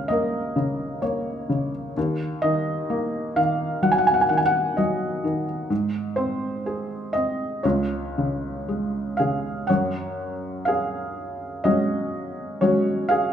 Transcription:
Already playing: C#2 C#3 C#4 A#4 F5 F#5
0.08 A#3 A#4 D#5
0.56 C#3
1.02 A#3 C#5
1.49 C#3
1.97 D#2
2.42 D#3 D#5
2.90 A#3
3.36 D#3 F5
3.83 F#3 F#5
3.92 G#5
3.98 F#5
4.07 G#5
4.14 F#5
4.21 G#5
4.29 D#3 F#5
4.37 G#5
4.46 F#5
4.77 F#3 D#5
5.24 D#3
5.70 G#2
6.16 C4 C5
6.66 G#4
7.13 C4 D#5
7.63 C#2 F4 C#5
8.18 C#3
8.69 G#3
9.17 C#3 G#4 F5
9.67 F#2 C#5 F#5
10.65 G#4 F5
11.64 F#3 G#3 C#4 F#4 D#5
12.61 F#3 G#3 C#4 F#4 C#5
13.09 G#4 F5

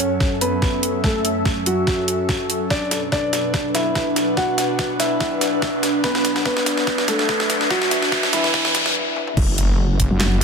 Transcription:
Already playing: F#2 F#3 C#4 A4 C#5 F#5
0.02 E5
0.20 kick, snare
0.41 B3 B4, closed hi-hat
0.62 kick, snare
0.83 closed hi-hat
1.04 A3 A4, kick, snare
1.25 closed hi-hat
1.45 kick, snare
1.66 F#3 F#4, closed hi-hat
1.87 kick, snare
2.08 closed hi-hat
2.29 kick, snare
2.50 closed hi-hat
2.70 B2 D4 B4 D5, kick, snare, riser
2.89 B4, snare, closed hi-hat
3.12 D4 D5, kick, snare
3.33 snare, closed hi-hat
3.54 F#5, kick, snare
3.75 E4 E5, snare, closed hi-hat
3.95 kick, snare
4.16 snare, closed hi-hat
4.37 F#4 F#5, kick, snare
4.58 snare, closed hi-hat
4.79 kick, snare
5.00 E4 E5, snare, closed hi-hat
5.20 kick, snare
5.41 snare, closed hi-hat
5.62 kick, snare
5.83 snare, closed hi-hat
6.04 B3 B4, kick, snare
6.15 snare
6.25 snare, closed hi-hat
6.36 snare
6.45 B3 B4, kick, snare
6.57 E5, snare
6.66 snare, closed hi-hat
6.77 snare
6.87 kick, snare
6.98 snare
7.08 A3 A4, snare, closed hi-hat
7.19 snare
7.29 kick, snare
7.40 snare
7.50 snare, closed hi-hat
7.61 snare
7.70 F#3 F#4, kick, snare
7.82 snare
7.91 snare, closed hi-hat
8.02 snare
8.12 kick, snare
8.23 snare
8.33 E3 E4, snare, closed hi-hat
8.44 snare
8.54 kick, snare
8.65 snare
8.75 snare, closed hi-hat
8.86 snare
9.16 high tom
9.27 mid tom
9.37 F#1 F#3 C#4 A4 F#5, kick, crash, impact
9.48 F#1
9.58 closed hi-hat
10.00 kick, closed hi-hat
10.11 F#1
10.20 snare, clap

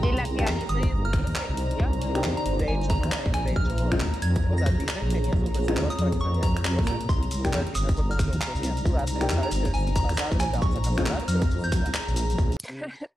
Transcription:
Already playing: A#5
0.03 C2 D#4 C6, kick
0.17 closed hi-hat
0.25 C5, open hi-hat
0.39 A#3 D4 D#4 G4, finger snap, kick, closed hi-hat
0.47 F2, clap
0.61 D5, closed hi-hat
0.69 G1 D#6, open hi-hat
0.83 kick, closed hi-hat
1.05 F6, closed hi-hat
1.13 finger snap, kick, open hi-hat
1.27 D#2, closed hi-hat
1.35 clap
1.49 C2
1.57 open hi-hat
1.71 closed hi-hat
1.80 C2, kick
1.93 closed hi-hat
2.02 open hi-hat
2.15 A#3 D4 D#4 G4, finger snap, closed hi-hat
2.24 F2, clap
2.37 A#5, closed hi-hat
2.46 G1, open hi-hat
2.59 kick, closed hi-hat
2.68 G#5
2.81 closed hi-hat
2.90 A#5, kick, open hi-hat
3.03 D#2, finger snap, closed hi-hat
3.12 clap
3.26 A#1, kick
3.34 G#4 G#5, finger snap, open hi-hat
3.48 closed hi-hat
3.55 A#1 C#5 F6, kick
3.70 closed hi-hat
3.78 open hi-hat
3.92 G#3 C4 C#4 F4, finger snap, kick, closed hi-hat
4.00 D#2, clap
4.14 closed hi-hat
4.22 F2 G#6, open hi-hat
4.36 kick, closed hi-hat
4.58 A#6, closed hi-hat
4.66 finger snap, kick, open hi-hat
4.80 C#2, closed hi-hat
4.88 clap
5.02 A#1
5.10 open hi-hat
5.24 closed hi-hat
5.33 A#1, kick
5.46 closed hi-hat
5.54 open hi-hat
5.68 G#3 C4 C#4 F4, finger snap, closed hi-hat
5.77 D#2, clap
5.90 D#6, open hi-hat
5.99 F2, open hi-hat
6.12 kick, closed hi-hat
6.21 C#6
6.34 closed hi-hat
6.43 A#5, kick, open hi-hat
6.57 finger snap, closed hi-hat
6.65 clap
6.79 A#2, kick, closed hi-hat
6.87 A#5, finger snap, open hi-hat
7.01 closed hi-hat
7.09 C2 D#4 A#5 C6, kick, maracas
7.19 D5, closed hi-hat
7.31 open hi-hat, maracas
7.44 A#3 D4 D#4 G4 C5, finger snap, kick, closed hi-hat, maracas
7.53 F2, clap, maracas
7.67 closed hi-hat
7.75 G1 D#6, open hi-hat, maracas
7.84 A#5
7.89 kick, closed hi-hat, maracas
7.97 maracas
8.11 F6, closed hi-hat, maracas
8.19 finger snap, kick, open hi-hat, maracas
8.33 D#2, closed hi-hat, maracas
8.41 clap, maracas
8.55 C2, maracas
8.63 open hi-hat, maracas
8.77 closed hi-hat, maracas
8.85 C2, kick, maracas
8.99 closed hi-hat
9.07 open hi-hat, maracas
9.21 A#3 D4 D#4 G4, finger snap, closed hi-hat, maracas
9.29 F2, clap, maracas
9.43 A#5, closed hi-hat
9.51 G1, open hi-hat, maracas
9.65 kick, closed hi-hat, maracas
9.74 G#5, maracas
9.87 closed hi-hat, maracas
9.96 A#5, kick, open hi-hat, maracas
10.09 D#2, finger snap, closed hi-hat, maracas
10.18 clap, maracas
10.32 A#1, kick, maracas
10.40 G#4 G#5, finger snap, open hi-hat, maracas
10.54 closed hi-hat, maracas
10.62 A#1 C#6, kick, maracas
10.73 C#5, closed hi-hat
10.84 open hi-hat, maracas
10.98 G#3 C4 C#4 F4, finger snap, kick, closed hi-hat, maracas
11.06 D#2, clap, maracas
11.20 closed hi-hat
11.28 F2 F6, open hi-hat, maracas
11.42 kick, closed hi-hat, maracas
11.51 maracas
11.64 G6, closed hi-hat, maracas
11.72 finger snap, kick, open hi-hat, maracas
11.86 C#2, closed hi-hat, maracas
11.94 clap, maracas
12.08 A#1, maracas
12.16 open hi-hat, maracas
12.30 closed hi-hat, maracas
12.38 A#1, kick, maracas
12.52 closed hi-hat, maracas

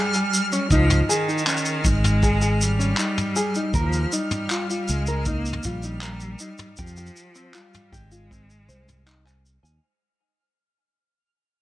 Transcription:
Already playing: G3 G#4 F6
0.14 G#5, shaker
0.34 shaker
0.52 C#4, shaker
0.71 C#2 F3 D#4, kick, shaker
0.90 mid tom, shaker
1.09 D#3 G#4, shaker
1.28 D#4, shaker
1.38 shaker
1.47 C#4, clap, shaker
1.57 shaker
1.65 shaker
1.85 G#1 G#3 D#4, kick, shaker
2.04 mid tom, shaker
2.23 G#4, kick, shaker
2.42 G#4, shaker
2.61 G3, shaker
2.79 C#4, shaker
2.97 D#4, clap, shaker
3.18 mid tom, shaker
3.36 G#4, shaker
3.55 D#4, shaker
3.74 D#2 F3 A#4, kick, shaker
3.93 shaker
4.12 G3 D#4, shaker
4.31 mid tom, shaker
4.50 F4, clap, shaker
4.70 F4, shaker
4.88 C#2 G#3, shaker
5.07 A#4, shaker
5.25 A#3 D#4, kick, shaker
5.46 shaker
5.53 mid tom
5.63 A#1 G3 F4, kick, shaker
5.83 D#4, shaker
6.01 A#4, clap, shaker
6.20 shaker
6.39 D#4, shaker
6.58 mid tom, shaker
6.77 F2 F3 G4, kick, shaker
6.87 shaker
6.97 G4, shaker
7.06 shaker
7.17 shaker
7.35 C4, shaker
7.54 G3 F4, clap, shaker
7.74 mid tom, shaker
7.92 G#1 G#3 G4, kick, shaker
8.11 F4, shaker
8.31 C4, kick, shaker
8.50 shaker
8.68 C2 C5, shaker
8.89 mid tom, shaker
9.06 D#4, clap, shaker
9.25 G#5, clap, shaker
9.46 shaker
9.63 D#2 G#5, shaker

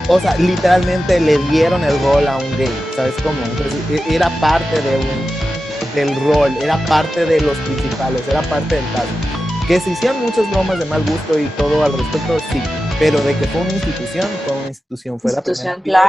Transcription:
Already playing: E2 E3 B3 E4 A5
0.05 kick, ride
0.16 A1 A2 E3
0.30 A1 A2 E3 A3, kick, ride
0.57 snare, ride
0.69 A1 A2 E3
0.82 C2 C3 G3 C4, kick, ride
1.09 A1 A2 E3 A3, kick, ride
1.33 C2 C3 G3 C4 C6, ride
1.50 A5
1.60 A1 A2 E3 C6, high tom
1.73 D2 D3 A3 A5, mid tom
1.86 C2 C3 G3 C4, snare
1.91 G5
2.02 E5, snare
2.13 A1 A2 E3 G5, kick, ride
2.27 E5, muted distorted electric guitar stroke, muted overdriven electric guitar stroke
2.40 C5, ride
2.51 A1 A2 E3
2.64 G1 G2 D3 A4, snare, ride
2.78 muted picked electric bass stroke, muted overdriven electric guitar stroke, muted distorted electric guitar stroke
2.92 ride
3.03 muted picked electric bass stroke, muted overdriven electric guitar stroke, muted distorted electric guitar stroke
3.17 C2 C3 G3 C4, kick, ride
3.43 A1 A2 E3, ride
3.56 D2 D3 A3, kick
3.69 A1 A2 E3, snare, ride
3.97 A5, ride
4.09 E2 E3 B3 E4, kick
4.23 kick, ride
4.35 A1 A2 E3
4.48 A1 A2 E3 A3 E5, kick, ride
4.75 E5, snare, ride
4.88 A1 A2 E3 C5
5.00 D2 D3 A3, kick, ride
5.14 A1 A2 E3
5.28 C#5, ride
5.40 A1 A2 E3, kick
5.52 muted overdriven electric guitar stroke, muted picked electric bass stroke, muted distorted electric guitar stroke, ride
5.69 snare
5.81 snare, ride
6.08 A5, ride
6.31 A1 A2 E3, kick, ride
6.46 muted overdriven electric guitar stroke, muted distorted electric guitar stroke
6.61 E5, ride
6.72 A1 A2 E3
6.85 G1 G2 D3 E5, snare, ride
6.99 C5, muted overdriven electric guitar stroke, muted picked electric bass stroke, muted distorted electric guitar stroke
7.13 ride
7.26 muted picked electric bass stroke, muted overdriven electric guitar stroke, muted distorted electric guitar stroke
7.39 C2 C3 G3 C4 A4, kick, ride
7.65 A1 A2 E3, ride
7.78 D2 D3 A3, kick
7.91 A1 A2 E3, snare, ride
8.18 ride
8.30 E2 E3 B3 E4, kick
8.44 kick, ride
8.56 A1 A2 E3
8.70 A1 A2 E3 A3, kick, ride
8.96 snare, ride
9.08 A1 A2 E3
9.22 D2 D3 A3, kick, ride
9.34 A1 A2 E3 C#6
9.49 B5, ride
9.61 A1 A2 E3 C#6, kick
9.75 A5, muted overdriven electric guitar stroke, muted distorted electric guitar stroke, ride
10.02 snare, ride
10.27 ride
10.52 A1 A2 E3, kick, ride
10.67 muted distorted electric guitar stroke, muted overdriven electric guitar stroke
10.81 ride
10.91 A1 A2 E3
11.05 G1 G2 D3, snare, ride
11.18 muted picked electric bass stroke, muted distorted electric guitar stroke, muted overdriven electric guitar stroke
11.33 ride
11.44 muted picked electric bass stroke, muted overdriven electric guitar stroke, muted distorted electric guitar stroke
11.58 C2 C3 G3 C4 C#6, kick, ride
11.74 B5
11.84 A1 A2 E3 C#6, ride
11.97 D2 D3 A3 B5, kick
12.09 A1 A2 E3, ride
12.13 A5, snare
12.26 F#5
12.38 A5, ride
12.49 E2 E3 B3 E4 F#5, kick
12.65 E5, kick, ride
12.77 A1 A2 E3
12.89 A1 A2 E3 A3 C#5, kick, ride
13.17 snare, ride
13.29 A1 A2 E3
13.42 D2 D3 A3, kick, ride
13.55 A1 A2 E3
13.70 ride
13.82 A1 A2 E3, kick
13.95 muted overdriven electric guitar stroke, muted distorted electric guitar stroke, ride
14.22 snare, ride
14.48 ride

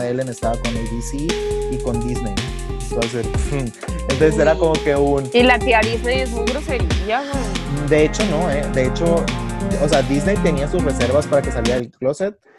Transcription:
0.00 F4
0.21 closed hi-hat
0.27 closed hi-hat
0.32 closed hi-hat
0.38 closed hi-hat
0.42 F1 C5, closed hi-hat
0.54 closed hi-hat
0.65 finger snap, snare, closed hi-hat
0.75 F1 A#4, closed hi-hat
0.86 closed hi-hat
1.19 closed hi-hat
1.29 G1 G#4, finger snap, snare, closed hi-hat
1.40 F1, closed hi-hat
1.51 F1, closed hi-hat
1.62 closed hi-hat
1.72 closed hi-hat
1.80 G#1, closed hi-hat
1.87 closed hi-hat
1.94 F1 G#4, closed hi-hat
2.01 closed hi-hat
2.08 closed hi-hat
2.15 F1 G4, closed hi-hat
2.26 closed hi-hat
2.37 C3 F4, finger snap, snare, closed hi-hat
2.48 F1, closed hi-hat
2.59 closed hi-hat
2.69 F1 G4
2.80 open hi-hat
2.91 G#4, closed hi-hat
3.02 finger snap, snare, closed hi-hat
3.13 closed hi-hat
3.23 F1 G4, closed hi-hat
3.34 kick, closed hi-hat
3.45 F4, closed hi-hat
3.52 closed hi-hat
3.59 closed hi-hat
3.67 closed hi-hat
3.74 closed hi-hat
3.81 closed hi-hat
3.88 A#1 C5, closed hi-hat
3.99 closed hi-hat
4.10 F2, finger snap, snare, closed hi-hat
4.21 A#1 A#4, closed hi-hat
4.31 closed hi-hat
4.64 closed hi-hat
4.75 G#4, finger snap, snare, closed hi-hat
4.85 closed hi-hat
4.96 A#1, closed hi-hat
5.07 closed hi-hat
5.18 closed hi-hat
5.25 closed hi-hat
5.32 closed hi-hat
5.39 A#1 G#4, closed hi-hat
5.47 closed hi-hat
5.54 closed hi-hat
5.61 A#1 G4, closed hi-hat
5.72 closed hi-hat
5.82 A#2 F4, finger snap, snare, closed hi-hat
5.93 A#1, closed hi-hat
6.04 closed hi-hat
6.11 A#1 G4, closed hi-hat
6.18 closed hi-hat
6.26 open hi-hat
6.36 G#4, closed hi-hat
6.47 finger snap, snare, closed hi-hat, reverse cymbal
6.58 closed hi-hat
6.69 A#1 G4, closed hi-hat
6.80 kick, closed hi-hat
6.90 F4, kick, snare
7.33 F1 F2 F3 C4 G#4 F5, closed hi-hat, crash
7.44 closed hi-hat
7.55 C3, finger snap, snare, closed hi-hat
7.65 A#3, closed hi-hat
7.77 F3, closed hi-hat
7.88 closed hi-hat
7.98 F1 G#3, closed hi-hat
8.20 G#3 C4, finger snap, snare, closed hi-hat
8.31 closed hi-hat
8.41 G#3, closed hi-hat
8.52 F1, closed hi-hat
8.63 F3, closed hi-hat
8.74 closed hi-hat
8.84 F1 C3 G#3, closed hi-hat
9.06 F2 G3, closed hi-hat
9.17 closed hi-hat
9.28 C3 F3, finger snap, snare, closed hi-hat
9.39 closed hi-hat
9.49 F3, closed hi-hat
9.60 G3, closed hi-hat
9.71 F1 G#3, open hi-hat
9.81 G#3
9.93 C4, finger snap, snare, closed hi-hat
10.03 closed hi-hat
10.14 G3 G#3, closed hi-hat
10.25 F1, closed hi-hat
10.36 F1 F3, closed hi-hat
10.46 closed hi-hat
10.57 F1 C3, closed hi-hat
10.79 A#1 A#2 A#3 C4 A#4, closed hi-hat
10.90 closed hi-hat
11.01 F2 C#3, finger snap, snare, closed hi-hat
11.11 A#3, closed hi-hat
11.22 F3, closed hi-hat
11.33 closed hi-hat
11.44 A#1 A#3, closed hi-hat
11.65 G#3 C#4, finger snap, snare, closed hi-hat
11.76 closed hi-hat

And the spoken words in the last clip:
de Ellen estaba con ABC y con Disney. Entonces, entonces era como Uy. que un... Y la tía Disney es muy grosería, güey. De hecho, no, ¿eh? De hecho, o sea, Disney tenía sus reservas para que saliera del closet,